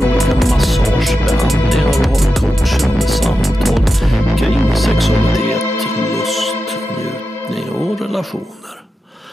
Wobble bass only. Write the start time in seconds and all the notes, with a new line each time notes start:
Already playing: G1
0.31 C2
0.63 A1
1.06 A1
1.93 B1
2.14 G1
2.58 C2
2.90 A1
3.34 G1
3.98 A1
4.09 A1